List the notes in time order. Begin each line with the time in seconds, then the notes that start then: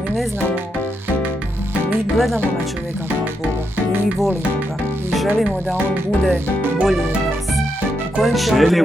0.07 C2, high conga, high timbale, long guiro
0.40 G2 C4 E4 G4, high conga, high timbale, short guiro
0.57 high timbale, short guiro
0.74 G2 C4 E4 G4, high conga, high timbale, long guiro
1.08 D2 C4 E4 G4, high conga, high timbale, low timbale, short guiro
1.25 high timbale, short guiro
1.41 G1, high conga, high timbale, long guiro
1.58 high conga
1.75 D2 B3 D4 G4, high conga, high timbale, short guiro
1.92 high timbale, short guiro
2.09 D2 B3 D4 E4, high conga, high timbale, long guiro
2.42 C2 B3 D4 G4, high conga, high timbale, low timbale, short guiro
2.60 high timbale, short guiro
2.76 D2, high conga, high timbale, long guiro
2.93 high conga
3.10 A1 A3 D4 F#4, high conga, high timbale, short guiro
3.27 high timbale, short guiro
3.44 A1 A3 D4 F#4, high conga, high timbale, long guiro
3.77 A1 A3 D4 F#4, high conga, high timbale, low timbale, short guiro
3.95 high timbale, short guiro
4.11 G1, high conga, high timbale, long guiro
4.28 high conga
4.44 D2 B3 D4 G4, high conga, high timbale, short guiro
4.62 high timbale, short guiro
4.79 D2 B3 D4 G4, high conga, high timbale, long guiro
5.12 D2 B3 D4 A4, high conga, high timbale, low timbale, short guiro
5.30 high timbale, short guiro
5.46 G1, high conga, high timbale, long guiro
5.79 D2 B3 D4 G4, high conga, high timbale, short guiro
5.97 high timbale, short guiro
6.13 D2 B3 D4 G4, high conga, high timbale, long guiro
6.30 low timbale
6.47 D2 B3 D4 G4, high conga, short guiro
6.64 B4, low timbale, short guiro
6.81 G1 D5, cowbell, high conga, long guiro
6.98 B3 D4 G4
7.14 B3 D4 G4 E5, cowbell, high conga, short guiro
7.31 D5, short guiro
7.48 D2 G5, cowbell, high conga, low conga, long guiro
7.82 G1 B3 D4 G4 D5, cowbell, high conga, low timbale, short guiro
7.98 E5, short guiro
8.15 D2 C5, cowbell, high conga, low conga, long guiro
8.32 A3 D4 F#4 B4, high conga
8.49 A3 D4 F#4 A4, cowbell, high conga, short guiro
8.65 short guiro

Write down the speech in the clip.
Mi ne znamo, mi gledamo na čovjeka kao Boga i volimo ga i želimo da on bude bolji od nas. U kojem će on Želimo